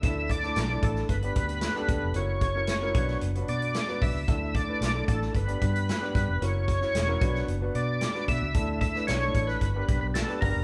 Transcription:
<<
  \new Staff \with { instrumentName = "Tonewheel organ" } { \time 4/4 \key d \major \tempo 4 = 113 e''8 d''4 a'8 b'2 | cis''2 r8 d''4 e''8 | e''8 d''4 a'8 b'2 | cis''2 r8 d''4 e''8~ |
e''8 e''8 cis''8. b'4 b'16 a'8 bes'8 | }
  \new Staff \with { instrumentName = "Grand piano" } { \time 4/4 \key d \major <a d' e' a'>8 r16 <a d' e' a'>16 r16 <a d' e' a'>8. r16 <b d' g' b'>8. r16 <b d' g' a'>8 r16 | <cis' e' fis' ais'>8 r16 <cis' e' fis' ais'>16 r16 <cis' e' fis' ais'>16 <b d' fis' b'>8 r16 <b cis' d' fis' b'>8. r16 <b d' fis' b'>8 r16 | <a d' e' a'>8 r16 <a d' e' b'>16 r16 <a d' e' a'>8. r16 <b d' g' b'>8. r16 <b d' g' b'>8 r16 | <cis' e' fis' ais'>8 r16 <cis' e' fis' cis''>16 r16 <cis' e' fis' ais'>16 <b d' fis' b'>8 r16 <b d' fis' b'>8. r16 <b d' fis' b'>8 r16 |
<a d' e' a'>8 r16 <a d' e' b'>16 r16 <a d' ees' e' a'>8. r16 <b d' g' bes' b'>8. r16 <b d' g' b'>8 r16 | }
  \new Staff \with { instrumentName = "Fingered electric bass" } { \clef bass \time 4/4 \key d \major d,4 b,,8 a,,8 g,,8 d,8. r16 d,16 f,,16 | fis,,4. b,,8 fis,,8 b,8. r16 b,,16 cis,16 | d,4 b,,8 a,,8 g,,8 g,8. r16 g,16 f,,16 | fis,,4 e,,8 b,,8 fis,,8 b,8. r16 b,16 cis,16 |
d,4 b,,8 a,,8 g,,8 b,,16 b,,8 r16 g,,16 f,,16 | }
  \new DrumStaff \with { instrumentName = "Drums" } \drummode { \time 4/4 <hh bd>8 <hh bd>16 sn16 <hh sn>8 <hh bd>16 sn16 <hh bd>16 hh16 <hh bd>16 hh16 <hh sn>16 sn16 <hh bd>8 | hh8 <hh bd>8 <hh sn>8 <hh bd>16 sn16 hh16 hh16 hh16 hh16 <hh sn>16 sn16 <hho bd>8 | <hh bd>8 <hh bd>8 <hh sn>8 <hh bd>16 sn16 <hh bd>16 hh16 <hh bd>16 hh16 <hh sn>16 sn16 <hh bd>8 | hh8 <hh bd>16 sn16 <hh sn>8 <hh bd>16 sn16 hh8 hh8 <hh sn>16 sn16 <hh bd>8 |
<hh bd>8 <hh bd>16 sn16 <hh sn>8 <hh bd>16 sn16 <hh bd>8 <hh bd>8 <hh sn>16 sn16 <hho bd>8 | }
>>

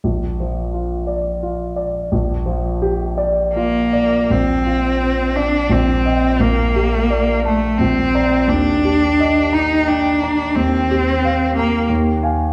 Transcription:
<<
  \new Staff \with { instrumentName = "Grand piano" } { \time 3/4 \key bes \major \tempo 4 = 86 bes,,8 f8 f'8 d''8 f'8 d''8 | bes,,8 f8 g'8 d''8 f'8 d''8 | bes,,8 f'8 c''8 d''8 bes,,8 <ees'' g''>8 | bes,,8 g'8 d''8 a''8 bes,,8 <d'' bes''>8 |
ees,8 g'8 ees''8 bes''8 g''8 bes''8 | ees,8 g'8 f''8 bes''8 ees,8 <f'' aes''>8 | }
  \new Staff \with { instrumentName = "Cello" } { \time 3/4 \key bes \major r2. | r2 bes4 | c'4. d'8 c'4 | bes4. a8 c'4 |
d'4. ees'8 d'4 | c'4. bes8 r4 | }
>>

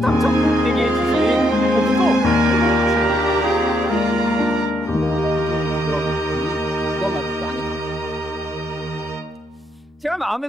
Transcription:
<<
  \new Staff \with { instrumentName = "Violin section" } { \time 3/4 \key ees \major \tempo 4 = 67 << { aes''4 f''8 g''8 aes''4~ | aes''4 bes''4 bes''8 r8 | <ees'' bes''>2.~ | <ees'' bes''>2. | } \\ { c''2. | d''4 d''4 d''8 r8 | r2. | r2. | } >> }
  \new Staff \with { instrumentName = "Clarinet" } { \time 3/4 \key ees \major aes'4. ees''8 c''4 | bes'4. aes'8 bes'4 | g'2.~ | g'2. | }
  \new Staff \with { instrumentName = "Grand piano" } { \time 3/4 \key ees \major ees,8 ees'8 f'8 ees'8 aes8 c'8 | ees,8 f'8 g'8 f'8 aes8 d'8 | <ees, ees bes ees' g' ees''>2.~ | <ees, ees bes ees' g' ees''>2. | }
  \new Staff \with { instrumentName = "Cello section" } { \time 3/4 \key ees \major c'2. | bes8 g'4. f'8 r8 | ees,2.~ | ees,2. | }
  \new Staff \with { instrumentName = "Viola section" } { \time 3/4 \key ees \major << { ees'4 f'4 ees'8 c'8 | d'8 g'4. f'8 r8 | <ees bes'>2.~ | <ees bes'>2. | } \\ { c'8 bes8 aes4 aes4 | bes4 d'8 c'8 bes8 r8 | r2. | r2. | } >> }
>>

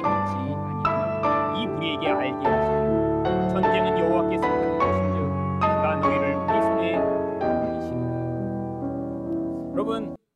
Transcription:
<<
  \new Staff \with { instrumentName = "Grand piano" } { \time 6/8 \key d \mixolydian \tempo 4. = 49 <d'' a'' d'''>4 <e'' b'' e'''>8 <d'' a'' d'''>4 <g' d'' g''>8 | <a' e'' a''>4 <fis' c'' fis''>8 <a' e'' a''>4 <b' fis'' b''>8 | \key e \major <cis'' gis'' cis'''>4 <dis'' a'' dis'''>8 <cis'' gis'' cis'''>8 <a' e'' a''>8 <gis' dis'' gis''>8 | <g' dis'' g''>4. r4. | }
  \new Staff \with { instrumentName = "Grand piano" } { \time 6/8 \key d \mixolydian g,8 d8 a8 d'8 g'8 d'8 | d,8 a,8 fis8 d'8 e'8 d'8 | \key e \major fis,8 cis8 gis8 cis'8 e'8 cis'8 | e,8 b,8 g8 cis'8 e'8 cis'8 | }
>>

